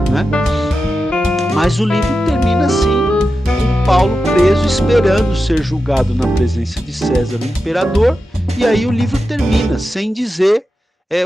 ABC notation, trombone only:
X:1
M:4/4
L:1/8
Q:"Swing" 1/4=152
K:C
V:1 name="Trombone" clef=bass
z D,2 _E,2 F,2 G, | z E,2 F,2 G,2 _A, | z B,,2 C,2 D,2 C,- | C,4 z4 |
z8 | z8 | z8 |]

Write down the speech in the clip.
né? Mas o livro termina assim, com Paulo preso, esperando ser julgado na presença de César, o imperador, e aí o livro termina sem dizer é,